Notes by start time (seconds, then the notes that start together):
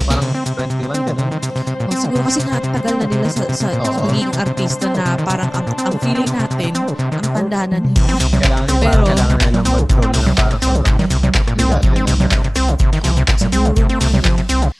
Already playing: C2
0.10 C3, snare, closed hi-hat, shaker
0.22 C3 G3 C4 C5, crash, shaker
0.35 C4, shaker
0.46 C3, shaker
0.59 C3, shaker
0.70 C3, shaker
0.83 C3, shaker
0.94 C4, shaker
1.07 C3, shaker
1.18 C3, shaker
1.31 D#3, shaker
1.43 C3, shaker
1.56 C3, shaker
1.67 C3, shaker
1.80 A#2, shaker
1.91 C4, shaker
2.04 C3, shaker
2.15 C3, shaker
2.28 C4, shaker
2.39 C3, shaker
2.52 C3, shaker
2.64 C3, shaker
2.76 C3, shaker
2.88 C4, shaker
3.01 C3, shaker
3.12 C3, shaker
3.25 D#3, shaker
3.36 C3, shaker
3.49 C3, shaker
3.60 C3, shaker
3.73 A#2, shaker
3.84 C4, shaker
3.97 C3, shaker
4.09 C3 D4, shaker
4.22 C4, shaker
4.33 C3, shaker
4.46 C3, shaker
4.57 C3, shaker
4.70 C3, shaker
4.81 C4, shaker
4.94 C3, shaker
5.05 C3, shaker
5.18 D#3, shaker
5.30 C3, shaker
5.42 C3, shaker
5.54 C3, shaker
5.67 A#2, shaker
5.78 C4, shaker
5.91 C3, shaker
6.02 C3, shaker
6.15 C4, shaker
6.26 C3, shaker
6.39 C3, shaker
6.51 C3, shaker
6.63 C3, shaker
6.75 C4, shaker
6.88 C3, shaker
6.99 C3, shaker
7.12 D#3, shaker
7.23 C3, shaker
7.36 G3, shaker
7.72 high tom
7.85 mid tom
7.96 C3, kick, closed hi-hat, crash, shaker
8.08 C4, closed hi-hat, shaker
8.20 C2 C3, open hi-hat, shaker
8.33 C3, closed hi-hat, low conga, shaker
8.44 C3, kick, snare, clap, closed hi-hat, shaker
8.57 C3, closed hi-hat, shaker
8.68 C2 C4, cross-stick, open hi-hat, shaker
8.81 C3, closed hi-hat, shaker
8.93 C3, kick, closed hi-hat, shaker
9.05 D#3, snare, closed hi-hat, shaker
9.17 C2 C3, snare, open hi-hat, shaker
9.30 C3, closed hi-hat, shaker
9.41 C3, kick, snare, clap, closed hi-hat, shaker
9.54 A#2, snare, closed hi-hat, low conga, shaker
9.65 C2 C4, open hi-hat, shaker
9.78 C3, closed hi-hat, shaker
9.89 C3, kick, closed hi-hat, shaker
10.02 C4, closed hi-hat, shaker
10.13 C2 C3, open hi-hat, shaker
10.26 C3, low conga, shaker
10.38 C3, kick, snare, clap, closed hi-hat, shaker
10.51 C3, closed hi-hat, shaker
10.62 C2 C4, open hi-hat, shaker
10.75 C3, closed hi-hat, shaker
10.86 C3, kick, clap, closed hi-hat, shaker
10.99 D#3, snare, closed hi-hat, low conga, shaker
11.10 C2 C3, open hi-hat, shaker
11.23 C3, closed hi-hat, low conga, shaker
11.35 C3, kick, snare, clap, closed hi-hat, shaker
11.47 A#2, cross-stick, closed hi-hat, shaker
11.59 C2 C4, cross-stick, open hi-hat, shaker
11.72 C3, closed hi-hat, shaker
11.83 C3, kick, closed hi-hat, shaker
11.96 C4, closed hi-hat, shaker
12.07 C2 C3, open hi-hat, shaker
12.20 C3, closed hi-hat, low conga, shaker
12.31 C3, kick, snare, clap, closed hi-hat, shaker
12.44 C3, closed hi-hat, shaker
12.55 C2 C4, cross-stick, open hi-hat, shaker
12.68 C3, closed hi-hat, shaker
12.79 C3, kick, closed hi-hat, shaker
12.92 D#3, snare, closed hi-hat, shaker
13.04 C2 C3, snare, open hi-hat, shaker
13.16 C3, closed hi-hat, shaker
13.28 C3, kick, snare, clap, closed hi-hat, shaker
13.41 A#2, snare, closed hi-hat, low conga, shaker
13.52 C2 C4, open hi-hat, shaker
13.65 C3, closed hi-hat, shaker
13.76 C3, kick, closed hi-hat, shaker
13.89 C4, closed hi-hat, shaker
14.01 C2 C3, open hi-hat, shaker
14.14 C3, low conga, shaker
14.24 C3, kick, snare, clap, closed hi-hat, shaker
14.38 C3, closed hi-hat, shaker
14.49 C2 C4, open hi-hat, shaker
14.62 C3, closed hi-hat, shaker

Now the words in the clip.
Parang 21, ganun. Oh, siguro kasi nga ang tagal na nila sa, sa Oo. pagiging artista na parang ang, ang feeling natin, ang tandaan na nila. Kailangan, Pero- parang kailangan na nilang mag-roll na, na parang sobrang bigate Mm. na na. Oh, siguro nga no.